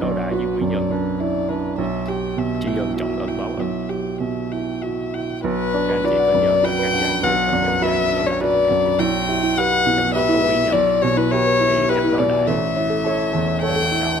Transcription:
0.00 1.74 B1 soft
0.00 0.20 D4 soft
0.00 0.34 D5 soft
0.32 0.79 F#4 soft
0.32 0.62 B4 soft
0.61 1.08 F#2 soft
0.61 0.93 D5 soft
0.91 1.38 D4 soft
0.91 1.21 B4 soft
1.20 1.49 E4 soft
1.20 1.51 D5 medium
1.49 1.79 D4 soft
1.49 1.78 B4 soft
1.78 3.54 B1 soft
1.78 2.10 E5 soft
2.08 2.55 G4 soft
2.08 2.40 G5 soft
2.37 2.84 B2 soft
2.37 2.69 E5 soft
2.66 3.15 E4 soft
2.66 2.96 G5 soft
2.97 3.27 F#4 soft
2.97 3.29 E5 soft
3.27 3.77 E4 soft
3.27 3.61 G5 soft
3.58 5.41 B1 soft
3.58 3.91 E5 soft
3.89 4.39 G4 soft
3.89 4.21 G5 soft
4.20 4.70 B2 soft
4.20 4.53 E5 soft
4.52 5.02 E4 soft
4.52 4.83 G5 soft
4.82 5.14 F#4 soft
4.82 5.15 E5 soft
5.14 5.44 E4 soft
5.14 5.44 G5 soft
5.44 7.19 B1 medium
5.44 6.06 B4 medium
5.44 5.54 B4 medium
5.74 6.22 D4 medium
5.74 5.83 D5 medium
5.90 5.99 B4 loud
6.04 6.31 F#4 soft
6.04 6.31 B4 medium
6.04 6.66 D5 loud
6.04 6.13 B5 medium
6.19 6.28 F#5 medium
6.34 6.82 F#2 soft
6.34 6.43 B4 medium
6.49 6.58 D5 medium
6.63 6.90 F#4 soft
6.63 6.91 B4 medium
6.63 7.25 G5 loud
6.63 6.73 B5 medium
6.79 6.88 B4 medium
6.93 7.41 D4 soft
6.93 7.03 F#5 medium
7.09 7.18 B5 medium
7.23 8.95 B1 medium
7.23 7.32 B4 medium
7.23 7.84 F#5 medium
7.53 8.00 F#2 medium
7.53 7.62 D5 medium
7.68 7.76 B4 loud
7.82 8.08 F#4 medium
7.82 8.08 B4 soft
7.82 8.28 E5 loud
7.82 7.91 B5 medium
7.96 8.05 F#5 medium
8.11 8.58 D4 medium
8.11 8.20 B4 medium
8.26 8.42 C#5 medium
8.26 8.35 D5 medium
8.41 8.67 F#4 soft
8.41 8.67 B4 medium
8.41 9.00 D5 loud
8.41 8.49 B5 medium
8.55 8.64 B4 medium
8.69 8.99 F#2 medium
8.69 8.78 F#5 medium
8.85 8.93 B5 medium
8.99 10.70 B1 medium
8.99 9.08 E4 medium
8.99 9.59 G5 loud
9.29 9.75 E4 medium
9.29 9.37 G4 medium
9.43 9.52 E4 medium
9.57 9.84 G4 medium
9.57 9.84 B4 medium
9.57 9.66 E5 medium
9.57 10.14 F#5 loud
9.72 9.81 B4 medium
9.86 10.33 B2 medium
9.86 9.95 E4 medium
10.01 10.09 G4 medium
10.14 10.42 G4 medium
10.14 10.42 B4 medium
10.14 10.74 E5 loud
10.14 10.24 E5 medium
10.29 10.38 E4 loud
10.43 10.91 E4 medium
10.43 10.52 B4 medium
10.58 10.67 E5 medium
10.72 12.44 B1 medium
10.72 10.81 E4 loud
10.72 11.03 D5 medium
11.02 11.50 B2 medium
11.02 11.11 G4 medium
11.02 11.18 C#5 loud
11.17 11.26 E4 loud
11.17 11.33 B4 medium
11.31 11.59 G4 medium
11.31 11.59 B4 medium
11.31 11.91 C#5 loud
11.31 11.41 E5 medium
11.46 11.55 B4 medium
11.61 11.70 E4 loud
11.61 12.07 E4 medium
11.75 11.84 G4 medium
11.89 12.16 G4 medium
11.89 12.20 B4 loud
11.89 12.16 B4 medium
11.89 11.99 E5 medium
12.04 12.13 E4 medium
12.18 12.48 B2 medium
12.18 12.28 B4 medium
12.18 12.48 D5 medium
12.33 12.42 E5 medium
12.47 14.16 A1 medium
12.47 12.56 A4 medium
12.47 13.61 E5 medium
12.76 13.23 E4 medium
12.76 12.85 C#5 medium
12.90 12.99 A4 medium
13.04 13.31 A4 medium
13.04 13.32 C#5 medium
13.04 13.13 A5 medium
13.18 13.27 E5 medium
13.33 13.80 E2 medium
13.33 13.42 A4 medium
13.48 13.57 C#5 medium
13.62 13.88 A4 medium
13.62 13.89 C#5 medium
13.62 14.20 G5 loud
13.62 13.71 A5 medium
13.76 13.85 A4 medium
13.91 14.20 E4 medium
13.91 14.00 E5 medium
14.06 14.15 A5 medium

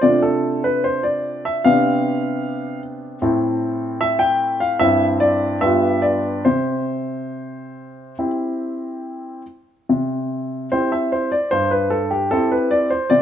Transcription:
0.01 1.61 C3 soft
0.01 1.61 A3 soft
0.01 1.61 D4 soft
0.01 1.62 F4 soft
0.01 0.22 D5 medium
0.22 0.64 A4 medium
0.64 0.84 B4 medium
0.84 1.05 C5 medium
1.03 1.44 D5 medium
1.45 1.65 E5 medium
1.64 3.18 C3 medium
1.64 3.18 B3 soft
1.64 3.18 D4 soft
1.64 3.19 G4 soft
1.64 2.78 F5 medium
3.22 4.77 A2 medium
3.22 4.77 C4 soft
3.22 4.78 E4 soft
3.22 4.78 A4 soft
4.01 4.21 E5 medium
4.19 4.60 G5 medium
4.60 4.81 F5 medium
4.79 5.59 G2 medium
4.79 5.58 C4 soft
4.79 5.58 E4 soft
4.79 5.58 C5 soft
4.79 5.04 E5 medium
5.20 5.61 D5 medium
5.61 6.43 G2 medium
5.61 6.42 B3 soft
5.61 6.42 F4 soft
5.61 6.42 G4 soft
5.61 6.03 E5 medium
6.02 6.45 D5 medium
6.45 8.14 C3 soft
6.45 8.26 C5 medium
8.19 9.41 C4 soft
8.19 9.41 E4 soft
8.19 9.42 G4 soft
9.89 10.69 C3 soft
10.72 11.30 C4 soft
10.72 11.30 E4 soft
10.72 11.30 G4 soft
10.72 10.92 C5 medium
10.92 11.12 E5 medium
11.12 11.32 C5 medium
11.32 11.51 D5 medium
11.51 12.30 G2 soft
11.51 11.71 C5 medium
11.71 11.91 B4 medium
11.90 12.11 A4 medium
12.11 12.31 G4 medium
12.31 12.89 C4 soft
12.31 12.89 E4 soft
12.31 12.90 G4 soft
12.31 12.51 A4 medium
12.52 12.71 B4 soft
12.71 12.91 D5 medium
12.90 13.11 C5 medium
13.10 13.21 C3 medium
13.10 13.21 D5 medium

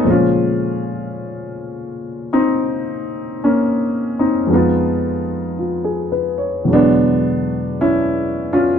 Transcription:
0.04 4.47 A#2 soft
0.04 4.48 C#3 soft
0.04 4.47 F3 soft
0.04 4.47 G#3 soft
0.04 4.48 C5 soft
0.10 2.26 C#4 medium
0.10 2.26 F4 medium
2.33 3.37 C4 medium
2.33 3.36 D#4 medium
3.44 4.13 A#3 medium
3.44 4.19 C#4 medium
4.19 4.49 C4 medium
4.19 4.50 D#4 medium
4.47 6.66 F2 soft
4.47 6.67 F3 soft
4.47 6.65 G#3 soft
4.47 4.53 B3 soft
4.52 6.66 B3 medium
4.52 6.69 D#4 medium
4.52 5.57 F4 medium
5.59 6.11 F4 soft
5.84 6.32 G#4 soft
6.12 6.45 B4 soft
6.38 6.67 C#5 soft
6.64 8.79 E2 soft
6.64 8.79 B2 soft
6.64 8.79 F#3 soft
6.64 8.79 G#3 soft
6.68 8.79 D3 soft
6.68 8.79 C#5 soft
6.73 7.76 B3 medium
6.73 7.82 D4 medium
7.81 8.47 C#4 medium
7.81 8.53 E4 medium
8.53 8.79 C#4 medium
8.53 8.79 F4 medium

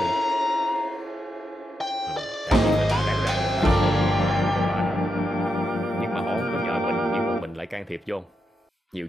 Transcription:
0.00 1.06 A#5 medium
1.06 1.75 G#5 medium
1.81 2.15 G5 medium
2.17 2.52 D5 medium
2.51 3.61 G#1 medium
2.51 2.75 G#2 medium
2.51 3.64 F#3 medium
2.51 2.74 F#3 medium
2.51 3.64 C4 medium
2.51 2.74 C4 medium
2.51 2.74 D#4 medium
2.51 3.65 G#4 soft
2.51 3.65 G#4 medium
2.51 3.63 A#4 soft
2.51 3.66 C5 soft
2.51 3.65 D#5 medium
2.51 3.64 D#5 medium
2.51 2.89 D#5 loud
2.51 2.89 D6 medium
2.51 kick medium
2.51 snare loud
2.51 ride medium
2.89 3.27 C6 loud
2.89 ride medium
3.27 3.65 G5 loud
3.27 ride medium
3.63 7.38 G1 medium
3.63 7.40 G2 medium
3.63 7.44 F3 medium
3.63 7.38 A#3 medium
3.63 7.36 F4 medium
3.63 7.38 F4 medium
3.63 7.38 G4 medium
3.63 7.37 A4 medium
3.63 7.38 A#4 medium
3.63 7.38 D5 medium
3.63 7.40 D5 medium
3.63 kick medium
3.63 crash medium
3.68 7.48 A#3 medium
3.68 7.41 G5 medium
3.74 7.51 D4 medium

